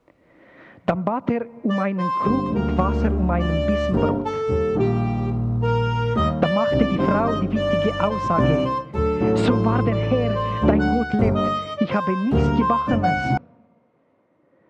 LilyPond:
<<
  \new Staff \with { instrumentName = "Bandoneon" } { \time 4/4 \key g \minor \tempo 4 = 108 r2. d''8 c''8~ | c''8 bes'4 r8 d''4 bes'8 a'8~ | a'8 g'4 r8 bes'4 ees''8 d''8~ | d''8 c''8 ees''8 d''4 c''8 d''8 c''8 |
a'8. bes'16 c''8. d''8. c''8 d''16 fis''8. | g''16 ees''8. d''16 c''8. bes'8 c''8 d''16 fis''8. | }
  \new Staff \with { instrumentName = "Upright piano" } { \clef bass \time 4/4 \key g \minor r1 | <g,, g, d g bes g'>8 <d, d g bes g'>2~ <d, d g bes g'>8 <g,, g, d g bes g'>8 r8 | <ees, ees g bes g'>8 <bes,, bes, ees g bes g'>2~ <bes,, bes, ees g bes g'>8 <ees, ees g bes g'>8 r8 | <c, c ees c' d' g'>8 <g,, g, ees c' d' g'>2~ <g,, g, ees c' d' g'>8 <c, c ees c' d' g'>8 r8 |
<d, d fis a d' a'>8 <a,, a, fis a d' a'>2~ <a,, a, fis a d' a'>8 <d, d fis a d' a'>8 r8 | <g,, g, d g bes g'>8 r4. <d, d g bes g'>8 r8 <g,, g,>8 r32 c,32 cis,32 r32 | }
  \new Staff \with { instrumentName = "Double bass" } { \clef bass \time 4/4 \key g \minor r1 | g,,8 d,2~ d,8 g,,8 r8 | ees,8 bes,,2~ bes,,8 ees,8 r8 | c,8 g,,2~ g,,8 c,8 r8 |
d,8 a,,2~ a,,8 d,8 r8 | g,,8 r4. d,8 r8 g,,8 cis,8 | }
>>